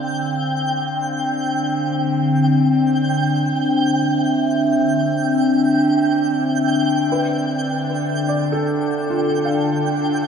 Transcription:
0.00 10.27 D3 medium
0.00 7.92 C4 medium
0.00 10.27 D4 medium
0.00 2.40 F5 medium
0.00 7.01 G5 medium
3.54 7.91 E5 medium
7.03 10.27 D3 medium
7.03 10.27 D4 medium
7.03 10.27 G5 medium
7.12 8.44 B4 soft
7.89 10.27 A4 medium
8.29 9.59 D5 soft
8.47 10.27 G5 medium
8.52 9.25 A4 medium
9.10 10.27 F4 medium
9.45 10.27 F5 soft

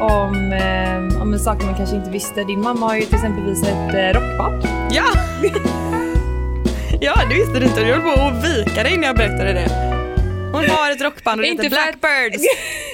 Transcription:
0.08 0.89 B1 medium
0.08 0.57 G#2 medium
0.08 0.33 G#5 loud
0.08 kick medium
0.08 closed hi-hat medium
0.34 0.60 F#5 medium
0.34 closed hi-hat medium
0.59 1.07 A2 medium
0.59 0.85 E5 medium
0.59 cross-stick medium
0.59 closed hi-hat medium
0.85 2.58 D#5 medium
0.85 closed hi-hat soft
1.10 1.90 B1 medium
1.10 2.07 B2 medium
1.10 kick loud
1.10 closed hi-hat medium
1.36 closed hi-hat medium
1.60 1.85 F#3 soft
1.60 1.85 B3 soft
1.60 1.86 D#4 medium
1.60 1.85 F#4 medium
1.60 1.73 C#5 medium
1.60 cross-stick loud
1.60 closed hi-hat medium
1.73 2.23 F#5 medium
1.86 2.11 D#4 soft
1.86 2.10 F#4 medium
1.86 closed hi-hat medium
2.12 2.60 G#2 medium
2.24 2.36 C#5 medium
2.38 2.86 B4 medium
2.62 3.10 F#2 medium
2.62 snare soft
2.75 snare medium
2.87 snare medium
3.00 snare medium
3.12 4.08 E2 loud
3.12 3.92 E2 medium
3.12 3.70 B4 loud
3.12 kick loud
3.12 open hi-hat medium
3.62 3.87 E3 medium
3.62 3.87 G#3 loud
3.62 3.88 B3 medium
3.62 3.88 E4 medium
3.62 snare loud
3.62 open hi-hat medium
3.70 3.91 A4 loud
3.89 4.13 B3 soft
3.89 4.13 E4 medium
3.89 4.13 F#5 loud
4.14 4.93 B1 medium
4.14 5.10 B2 medium
4.14 4.52 E5 loud
4.14 kick loud
4.14 open hi-hat medium
4.52 4.64 D#5 loud
4.63 4.87 E3 medium
4.63 4.88 G#3 medium
4.63 4.88 B3 loud
4.63 4.88 E4 loud
4.63 5.14 F#5 loud
4.63 snare loud
4.63 open hi-hat medium
4.89 5.14 B3 medium
4.89 5.13 E4 medium
5.14 6.10 E2 loud
5.14 5.94 E2 medium
5.14 5.53 E5 loud
5.14 kick loud
5.14 open hi-hat medium
5.54 5.92 C#5 medium
5.64 5.89 E3 medium
5.64 5.89 G#3 medium
5.64 5.89 B3 medium
5.64 5.89 E4 medium
5.64 snare loud
5.64 open hi-hat medium
5.90 6.15 B3 medium
5.90 6.14 E4 medium
5.90 6.63 B4 medium
6.15 6.95 B1 medium
6.15 6.63 F#2 medium
6.15 kick loud
6.15 open hi-hat medium
6.65 7.13 G#2 loud
6.65 snare loud
6.65 open hi-hat medium
6.91 kick medium
7.16 7.95 A1 loud
7.16 8.11 A2 loud
7.16 7.67 C#5 loud
7.16 kick loud
7.16 open hi-hat medium
7.66 7.90 E3 medium
7.66 7.90 A3 medium
7.66 7.91 C#4 medium
7.66 7.91 E4 medium
7.66 7.93 C#5 loud
7.66 snare loud
7.66 open hi-hat medium
7.92 8.16 C#4 medium
7.92 8.15 E4 medium
7.92 8.66 E5 loud
8.16 8.95 E2 medium
8.16 8.64 G#2 medium
8.16 kick loud
8.16 open hi-hat medium
8.67 9.15 A2 loud
8.67 8.90 E5 loud
8.67 snare loud
8.67 open hi-hat medium
8.91 9.16 E5 medium
9.16 9.96 B1 loud
9.16 10.13 B2 loud
9.16 10.13 F#5 loud
9.16 kick loud
9.16 open hi-hat medium
9.66 9.92 F#3 medium
9.66 9.92 B3 medium
9.66 9.92 D#4 medium
9.66 9.93 F#4 loud
9.66 snare loud
9.66 open hi-hat medium
9.92 10.18 D#4 soft
9.92 10.17 F#4 medium
9.92 10.04 D5 loud
10.05 10.29 G5 medium
10.17 10.77 F#1 medium
10.17 10.77 F#2 medium
10.17 kick loud
10.17 open hi-hat medium
10.30 10.54 D5 medium
10.56 10.77 D5 medium
10.67 10.77 F#3 loud
10.67 10.77 B3 medium
10.67 10.77 D#4 loud
10.67 10.77 F#4 medium
10.67 snare loud
10.67 open hi-hat soft

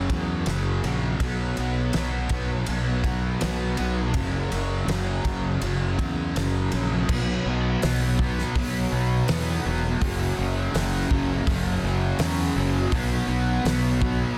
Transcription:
0.00 0.46 F#2 medium
0.00 0.12 C#3 medium
0.00 0.11 F#3 loud
0.10 0.43 E2 medium
0.10 0.47 C#3 medium
0.10 0.48 F#3 medium
0.10 kick medium
0.10 ride medium
0.46 0.80 F#1 medium
0.46 1.19 F#2 medium
0.46 0.85 C#3 medium
0.46 0.84 F#3 medium
0.46 snare loud
0.46 ride medium
0.84 1.17 A#1 medium
0.84 1.20 C#3 medium
0.84 1.21 F#3 medium
0.84 ride medium
1.20 1.53 B1 loud
1.20 1.93 B2 loud
1.20 1.60 F#3 loud
1.20 1.57 B3 loud
1.20 kick loud
1.20 ride medium
1.57 1.91 B1 medium
1.57 1.95 F#3 medium
1.57 1.95 B3 medium
1.57 ride medium
1.93 2.28 B1 medium
1.93 2.66 B2 medium
1.93 2.32 F#3 medium
1.93 2.29 B3 medium
1.93 snare loud
1.93 ride medium
2.29 2.64 B1 medium
2.29 2.68 F#3 medium
2.29 2.68 B3 medium
2.29 kick medium
2.29 ride medium
2.66 3.34 B1 medium
2.66 3.40 B2 medium
2.66 3.05 F#3 medium
2.66 3.02 B3 loud
2.66 ride medium
3.04 3.42 F#3 medium
3.04 3.42 B3 medium
3.04 kick medium
3.04 ride medium
3.41 3.75 B1 loud
3.41 4.12 B2 medium
3.41 3.79 F#3 medium
3.41 3.76 B3 medium
3.41 snare loud
3.41 ride loud
3.77 4.12 B1 medium
3.77 4.14 F#3 medium
3.77 4.12 B3 medium
3.77 ride medium
4.13 4.86 F#2 loud
4.13 4.51 C#3 loud
4.13 4.49 F#3 medium
4.13 kick loud
4.13 ride medium
4.50 4.85 F#1 medium
4.50 4.87 C#3 medium
4.50 4.88 F#3 medium
4.50 ride medium
4.87 5.21 F#1 medium
4.87 5.60 F#2 medium
4.87 5.25 C#3 medium
4.87 5.23 F#3 medium
4.87 snare loud
4.87 ride loud
5.24 5.58 F#1 medium
5.24 5.61 C#3 medium
5.24 5.62 F#3 medium
5.24 kick medium
5.24 ride medium
5.62 5.95 F#1 medium
5.62 6.35 F#2 medium
5.62 6.00 C#3 medium
5.62 5.97 F#3 loud
5.62 ride medium
5.98 6.31 E2 medium
5.98 6.36 C#3 medium
5.98 6.37 F#3 medium
5.98 kick medium
5.98 ride medium
6.36 6.69 F#1 medium
6.36 7.07 F#2 medium
6.36 6.74 C#3 medium
6.36 6.72 F#3 medium
6.36 snare loud
6.36 ride medium
6.72 7.06 A#1 medium
6.72 7.08 C#3 medium
6.72 7.07 F#3 medium
6.72 ride medium
7.09 7.38 B1 loud
7.09 7.82 B2 medium
7.09 7.48 F#3 loud
7.09 7.45 B3 loud
7.09 kick loud
7.09 crash loud
7.46 7.75 B1 medium
7.46 7.84 F#3 medium
7.46 7.84 B3 medium
7.82 8.42 B1 loud
7.82 8.54 B2 medium
7.82 8.21 F#3 medium
7.82 8.19 B3 medium
7.82 snare loud
7.82 open hi-hat medium
8.19 8.57 F#3 medium
8.19 8.57 B3 medium
8.19 kick loud
8.39 snare soft
8.55 8.85 B1 loud
8.55 9.27 B2 medium
8.55 8.93 F#3 medium
8.55 8.91 B3 loud
8.55 kick loud
8.55 open hi-hat medium
8.92 9.21 B1 medium
8.92 9.29 F#3 medium
8.92 9.29 B3 medium
9.28 9.59 E2 medium
9.28 9.99 B2 medium
9.28 9.67 F#3 medium
9.28 9.64 B3 medium
9.28 snare loud
9.28 open hi-hat medium
9.65 9.95 E1 medium
9.65 10.03 F#3 medium
9.65 10.00 B3 medium
10.01 10.31 F#1 loud
10.01 10.73 F#2 loud
10.01 10.38 C#3 loud
10.01 10.37 F#3 loud
10.01 kick loud
10.01 open hi-hat medium
10.37 10.68 F#1 medium
10.37 10.74 C#3 medium
10.37 10.75 F#3 medium
10.74 11.04 F#1 medium
10.74 11.46 F#2 medium
10.74 11.11 C#3 medium
10.74 11.11 F#3 loud
10.74 snare loud
10.74 open hi-hat medium
11.11 11.41 F#1 loud
11.11 11.47 C#3 medium
11.11 11.48 F#3 medium
11.11 kick medium
11.47 11.77 F#1 loud
11.47 12.19 F#2 medium
11.47 11.84 C#3 loud
11.47 11.83 F#3 medium
11.47 kick loud
11.47 open hi-hat medium
11.83 12.13 F#1 medium
11.83 12.20 C#3 medium
11.83 12.21 F#3 medium
12.19 12.49 E2 medium
12.19 12.91 F#2 medium
12.19 12.57 C#3 medium
12.19 12.56 F#3 medium
12.19 snare loud
12.19 open hi-hat medium
12.56 12.86 F#1 medium
12.56 12.92 C#3 medium
12.56 12.93 F#3 medium
12.92 13.22 B1 loud
12.92 13.64 B2 medium
12.92 13.29 F#3 loud
12.92 13.27 B3 loud
12.92 kick loud
12.92 open hi-hat medium
13.28 13.58 B1 loud
13.28 13.65 F#3 medium
13.28 13.65 B3 medium
13.64 14.24 B1 loud
13.64 14.37 B2 medium
13.64 14.03 F#3 medium
13.64 14.01 B3 medium
13.64 snare loud
13.64 open hi-hat medium
14.01 14.37 F#3 medium
14.01 14.37 B3 medium
14.01 kick loud

